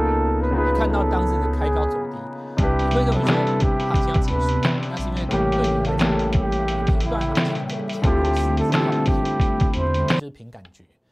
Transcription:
Already playing: sub bass C#2, felt piano C#3 A#3 B3 D#4 F4, flugelhorn A4
0.42 flugelhorn B4
0.51 felt piano C#3 B3 D#4
0.56 felt piano F4 G#4, flugelhorn B4
0.64 felt piano B4
0.90 flugelhorn A4
1.58 flugelhorn G#4
2.57 sub bass C2, felt piano C3 G3 D4, analog synth pad C3 G3 B3 D4 E5, kick, closed hi-hat
2.61 felt piano E4 B4, flugelhorn G4
2.79 closed hi-hat
2.91 closed hi-hat
3.12 flugelhorn A4, closed hi-hat
3.23 felt piano C3 G3 D4, closed hi-hat
3.28 felt piano E4 B4, flugelhorn A4, finger snap, snare
3.47 closed hi-hat
3.60 flugelhorn G4, kick, closed hi-hat
3.80 closed hi-hat
3.94 kick, closed hi-hat
4.14 kick, closed hi-hat
4.28 sub bass D2, flugelhorn B4, closed hi-hat
4.49 closed hi-hat
4.63 finger snap, snare, closed hi-hat
4.83 closed hi-hat
4.97 sub bass A#1, closed hi-hat
5.17 closed hi-hat
5.29 sub bass A1, felt piano A2 E3 A#3, analog synth pad C#3 A#3 A4, closed hi-hat
5.33 felt piano C#4 G4, flugelhorn G4
5.52 closed hi-hat
5.64 closed hi-hat
5.85 flugelhorn A4, closed hi-hat
5.97 felt piano A2 E3 A#3, snare, closed hi-hat
6.01 felt piano C#4 G4, flugelhorn A4, finger snap
6.19 closed hi-hat
6.33 flugelhorn G4, kick, closed hi-hat
6.52 closed hi-hat
6.68 closed hi-hat
6.87 kick, closed hi-hat
7.00 closed hi-hat
7.05 flugelhorn E4
7.21 closed hi-hat
7.35 finger snap, snare, closed hi-hat
7.55 closed hi-hat
7.69 closed hi-hat
7.89 closed hi-hat
8.02 sub bass D2, felt piano D3 A3 C4, analog synth pad D3 A3 C4, kick, closed hi-hat
8.06 felt piano E4 F4 G4, flugelhorn G4
8.25 closed hi-hat
8.37 closed hi-hat
8.58 flugelhorn A4, closed hi-hat
8.69 felt piano D3 A3 C4, closed hi-hat
8.74 felt piano E4 F4 G4, flugelhorn A4, finger snap, snare
8.92 closed hi-hat
9.06 flugelhorn G4, kick, closed hi-hat
9.25 closed hi-hat
9.40 kick, closed hi-hat
9.60 kick, closed hi-hat
9.74 sub bass E2, flugelhorn C5, closed hi-hat
9.94 closed hi-hat
10.08 finger snap, snare, closed hi-hat

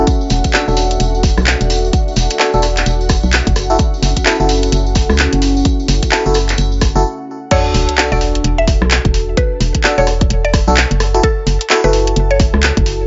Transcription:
Already playing: ambient pad A4 E5 F#5
0.07 ambient pad D4 F#4 F#5, kick, closed hi-hat, tambourine
0.21 tambourine
0.30 fm bass E1, open hi-hat, tambourine
0.44 kick, closed hi-hat, tambourine
0.53 fm electric piano D4 F#4 A4, clap, tambourine
0.68 fm bass E1, fm electric piano D4 F#4 A4, tambourine
0.77 open hi-hat, tambourine
0.91 closed hi-hat, tambourine
1.00 fm bass E1, closed hi-hat, tambourine
1.15 tambourine
1.23 kick, open hi-hat, tambourine
1.38 fm bass B1, cross-stick, tambourine
1.47 clap, closed hi-hat, tambourine
1.60 fm bass E1, closed hi-hat, tambourine
1.70 open hi-hat, tambourine
1.85 tambourine
1.93 kick, closed hi-hat, tambourine
2.08 tambourine
2.16 fm bass E1, open hi-hat, tambourine
2.30 closed hi-hat, tambourine
2.40 fm electric piano D4 F#4 A4, clap, tambourine
2.54 fm bass E1, fm electric piano D4 F#4 A4, tambourine
2.62 cross-stick, open hi-hat, tambourine
2.77 clap, closed hi-hat, tambourine
2.86 fm bass E1, closed hi-hat, tambourine
3.01 tambourine
3.09 kick, cross-stick, open hi-hat, tambourine
3.23 fm bass B1, tambourine
3.33 clap, closed hi-hat, tambourine
3.47 fm bass F#1, kick, closed hi-hat, tambourine
3.56 ambient pad C#4, cross-stick, open hi-hat, tambourine
3.70 fm electric piano E4 F#4 A4, tambourine
3.79 kick, closed hi-hat, tambourine
3.94 tambourine
4.02 fm bass F#1, open hi-hat, tambourine
4.16 kick, closed hi-hat, tambourine
4.26 fm electric piano E4 F#4 A4, clap, tambourine
4.40 fm bass F#1, fm electric piano E4 F#4 A4, tambourine
4.49 open hi-hat, tambourine
4.63 closed hi-hat, tambourine
4.72 fm bass F#1, closed hi-hat, tambourine
4.86 tambourine
4.95 kick, open hi-hat, tambourine
5.09 fm bass C#2, cross-stick, tambourine
5.19 clap, closed hi-hat, tambourine
5.33 fm bass F#1, closed hi-hat, tambourine
5.42 open hi-hat, tambourine
5.57 tambourine
5.65 kick, closed hi-hat, tambourine
5.80 tambourine
5.88 fm bass F#1, open hi-hat, tambourine
6.02 kick, closed hi-hat, tambourine
6.12 fm electric piano E4 F#4 A4, clap, tambourine
6.26 fm bass F#1, fm electric piano E4 F#4 A4, tambourine
6.34 cross-stick, open hi-hat, tambourine
6.49 clap, closed hi-hat, tambourine
6.58 fm bass F#1, closed hi-hat, tambourine
6.72 tambourine
6.81 kick, cross-stick, open hi-hat, tambourine
6.95 fm bass F#1, fm electric piano E4 F#4 A4, tambourine
7.51 fm electric piano D4 F#4 A4, ambient pad A4 A5, synth pluck C#5, kick, closed hi-hat, crash, sub drop
7.74 fm bass E1, open hi-hat
7.89 closed hi-hat
7.98 fm electric piano D4 F#4 A4, clap
8.12 fm bass E1, fm electric piano D4 F#4 A4, synth pluck D5
8.21 open hi-hat
8.35 closed hi-hat
8.44 fm bass E1, closed hi-hat
8.58 synth pluck E5
8.68 kick, open hi-hat
8.82 fm bass B1, cross-stick
8.91 clap, closed hi-hat
9.05 fm bass E1, kick, closed hi-hat
9.14 open hi-hat
9.37 synth pluck B4, kick, closed hi-hat
9.60 fm bass E1, open hi-hat
9.75 kick, closed hi-hat
9.84 fm electric piano D4 F#4 A4, clap
9.98 fm bass E1, fm electric piano D4 F#4 A4, synth pluck C#5
10.07 cross-stick, open hi-hat
10.21 kick, closed hi-hat
10.30 fm bass E1, closed hi-hat
10.45 synth pluck D5
10.54 kick, cross-stick, open hi-hat
10.68 fm bass B1, fm electric piano D4 F#4 A4
10.77 clap, closed hi-hat
10.91 fm bass F#1, closed hi-hat
11.00 cross-stick, open hi-hat
11.14 fm electric piano E4 F#4 A4, closed hi-hat
11.23 synth pluck A4, kick, closed hi-hat
11.47 fm bass F#1, open hi-hat
11.61 closed hi-hat
11.70 fm electric piano E4 F#4 A4, clap
11.84 fm bass F#1, fm electric piano E4 F#4 A4, synth pluck B4
11.93 open hi-hat
12.07 closed hi-hat
12.16 fm bass F#1, closed hi-hat
12.31 synth pluck C#5
12.40 kick, open hi-hat
12.54 fm bass C#2, cross-stick
12.63 clap, closed hi-hat
12.77 fm bass F#1, kick, closed hi-hat
12.86 open hi-hat

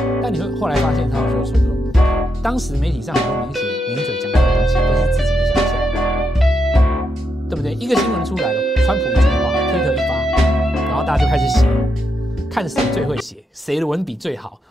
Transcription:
Already playing: upright bass A1, clean electric guitar B3 C#4, tonewheel organ B3 C#4 G4 A4
0.00 clean electric guitar G3
0.35 closed hi-hat
0.74 upright bass A1, clean electric guitar G3 B3 C#4, snare, closed hi-hat
1.14 clean electric guitar A2 G3 B3 C#4, closed hi-hat
1.54 upright bass F#1, kick, closed hi-hat
1.94 upright bass E1, clean electric guitar E3 G#3 D4 F#4, tonewheel organ G#3 D4 E4 F#4, kick, closed hi-hat
2.34 closed hi-hat
2.74 upright bass B1, closed hi-hat
3.13 upright bass E1, clean electric guitar D4 F#4, snare, closed hi-hat
3.17 clean electric guitar G#3
3.55 electric slide guitar B4, closed hi-hat
3.95 electric slide guitar B4, snare, closed hi-hat
4.34 upright bass E1, clean electric guitar E3 G#3 D4 F#4, electric slide guitar C5, kick, closed hi-hat
4.75 clean electric guitar G#3 D4 F#4, closed hi-hat
5.16 electric slide guitar D5, closed hi-hat
5.55 upright bass E1, clean electric guitar G#3 D4 F#4, snare, closed hi-hat
5.93 clean electric guitar E3 G#3 D4 F#4, closed hi-hat
6.35 upright bass C#2, kick, closed hi-hat
6.41 electric slide guitar E5
6.74 upright bass D2, clean electric guitar D3 C4 E4 F#4, tonewheel organ C4 D4 E4 F#4, kick, closed hi-hat
7.16 closed hi-hat
7.56 upright bass A1, closed hi-hat
7.95 upright bass D2, clean electric guitar C4 E4 F#4, snare, closed hi-hat
8.36 electric slide guitar C5, closed hi-hat
8.76 electric slide guitar C5, kick, snare, closed hi-hat
9.15 upright bass D2, clean electric guitar D3 C4 E4 F#4, kick, closed hi-hat
9.19 electric slide guitar D5
9.54 clean electric guitar C4 E4 F#4, closed hi-hat
9.78 electric slide guitar C5
9.96 electric slide guitar E5, closed hi-hat
10.33 upright bass D2, clean electric guitar C4 E4 F#4, closed hi-hat
10.37 snare
10.74 clean electric guitar D3 C4 E4 F#4, closed hi-hat
11.17 upright bass B1, electric slide guitar F#5, kick, closed hi-hat
11.54 upright bass A1, clean electric guitar A2 G3 B3 C#4, tonewheel organ A3 C#4 G4 A4, kick, closed hi-hat
11.96 closed hi-hat
12.37 upright bass E2, closed hi-hat
12.76 upright bass A1, clean electric guitar G3 B3 C#4, snare, closed hi-hat
13.17 closed hi-hat

